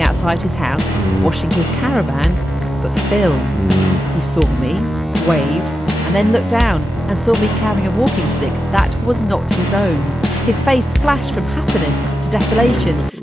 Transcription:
0.05 E1, kick, closed hi-hat
0.42 E1
0.79 E1, snare, closed hi-hat
1.51 E1, snare, closed hi-hat
1.88 D#2
2.24 C#2, kick, closed hi-hat
2.60 C#2
2.96 C#2, snare, closed hi-hat
3.32 C#2
3.69 C#2, snare, closed hi-hat
4.06 C#2
4.42 D#2, kick, closed hi-hat
4.78 D#2
5.15 D#2, snare, closed hi-hat
5.87 D#2, snare, closed hi-hat
6.24 F#2
6.60 E1, kick, closed hi-hat
6.97 E1
7.34 E1, snare, closed hi-hat
7.70 E1
8.06 E1, snare, closed hi-hat
8.43 E1
8.78 E1, kick, closed hi-hat
9.15 E1
9.51 E1, snare, closed hi-hat
10.24 E1, snare, closed hi-hat
10.59 E1
10.95 C#2, kick, closed hi-hat
11.32 C#2
11.68 C#2, snare, closed hi-hat
12.05 C#2
12.41 C#2, snare, closed hi-hat
12.77 C#2

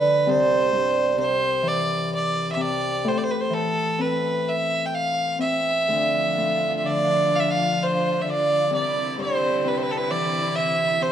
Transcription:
Already playing: D2 D3 B4
0.27 C2 C5
0.72 G2
1.17 C3 C5
1.62 E3
1.68 D5
2.15 D5
2.52 E5
2.56 C3
2.61 D5
3.04 A2 C5
3.18 D5
3.23 C5
3.31 B4
3.40 C5
3.50 E3 A4
3.99 C4 B4
4.49 E5
4.86 G5
4.94 F5
5.39 C4 E5
5.88 D2 F3 D4 F4
6.37 A2
6.77 E5
6.84 D3 D5
7.31 F3
7.35 F5
7.39 E5
7.50 F5
7.83 C5
8.21 D3 E5
8.30 D5
8.70 C2 D3 C4 E4
8.74 D5
9.17 G2
9.22 C5
9.64 C3 B4
9.77 C5
9.82 B4
9.91 A4
9.97 B4
10.11 E3 D5
10.56 E5
11.01 C3 C5

